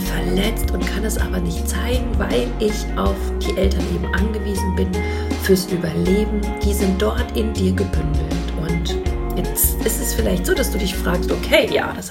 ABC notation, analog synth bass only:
X:1
M:4/4
L:1/16
Q:"Swing 16ths" 1/4=80
K:F#
V:1 name="Analog synth bass" clef=bass
F,,,3 A,,,4- A,,, C,,2 E,,,2 F,,,2 G,,,2 | B,,,3 C,,4- C,, D,,2 D,,4 z2 | A,,,3 C,,4- C,, E,,2 G,,,2 A,,,2 B,,,2 | F,,,3 G,,,4- G,,, A,,,2 A,,,4 z2 |]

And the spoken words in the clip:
verletzt und kann es aber nicht zeigen, weil ich auf die Eltern eben angewiesen bin fürs Überleben, die sind dort in dir gebündelt und Jetzt ist es vielleicht so, dass du dich fragst, okay, ja, das